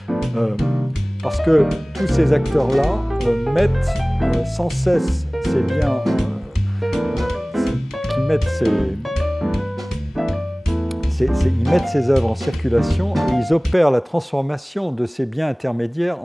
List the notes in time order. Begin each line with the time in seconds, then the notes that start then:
Already playing: G2
0.08 F3 A3 B3 D4
0.22 B2, kick, hi-hat pedal, ride
0.59 C3 D#3 G3 A#3 D4, kick, ride
0.95 G2, kick, hi-hat pedal, ride
1.20 D5, ride
1.33 D#2, kick, ride
1.39 D#5
1.46 C2
1.58 A#1 D#3 G3 A#3 D4
1.71 D2, kick, hi-hat pedal, ride
1.95 C5, snare, ride
2.08 C2 E3 G3 A#3 D4, kick, ride
2.13 A#4
2.36 A4
2.45 A#1, kick, hi-hat pedal, ride
2.51 G4
2.58 snare
2.70 F#4, snare, ride
2.83 A1, kick, ride
2.87 E4
3.10 G4
3.20 G1, kick, hi-hat pedal, ride
3.25 A#4
3.46 G#4
3.58 F1, kick, ride
3.62 A4
3.74 C5
3.87 E5
3.95 E1, kick, hi-hat pedal, ride
3.99 G5
4.19 E3 G3 A3 C4 E5
4.33 A1, kick, ride
4.70 C2, kick, hi-hat pedal, ride
4.93 E3 F#3 A3 C4, muted upright bass stroke
5.07 D2, kick, ride
5.33 A#4
5.44 F#2 E3 F#3 A3 C4, kick, hi-hat pedal, ride
5.68 C5, ride
5.81 A2, kick, ride
5.86 D5
6.05 E3 F#3 A3 C4, snare
6.18 G#2, kick, hi-hat pedal, ride
6.42 muted upright bass stroke
6.55 G2, kick, ride
6.82 A#4
6.92 F2 E3 A3 B3 D4, kick, hi-hat pedal, ride
7.05 E2
7.16 D2 B4, snare, ride
7.29 E2, kick, ride
7.34 D5
7.54 G#3 B3 C4 E4
7.66 C2, kick, hi-hat pedal, ride
7.89 muted upright bass stroke, ride
7.94 C#5
8.04 A1, kick, ride
8.09 D5
8.41 E2, kick, hi-hat pedal, ride
8.46 C5
8.65 F#3 A3 C4 D#4, ride
8.78 D2, kick
9.05 C#5
9.16 D#2, kick, hi-hat pedal, ride
9.20 D5
9.41 G2 E3 A3 B3 D4
9.53 G2, kick, ride
9.58 B4
9.77 snare
9.91 D2, kick, hi-hat pedal, ride
10.13 E3 A3 B3 D4, muted upright bass stroke
10.18 E5
10.28 F#2, kick, ride
10.33 D5
10.66 E2 E3 A3 B3 E4, kick, hi-hat pedal, ride
11.03 D2, kick, ride
11.27 F3 G#3 C4 D4, kick
11.40 F2, kick, hi-hat pedal, ride
11.65 F3 A3 B3 D4 G5, snare, ride
11.78 G2, kick, ride
11.83 F5
12.15 F2, kick, hi-hat pedal, ride
12.40 snare, ride
12.53 D#2, kick, ride
12.77 D#3 G3 A#3 D4
12.90 F2, kick, hi-hat pedal, ride
13.15 D#3 G3 A#3 D4 A5, snare
13.27 D#2 F5, kick, ride
13.51 muted upright bass stroke
13.64 D2, kick, hi-hat pedal, ride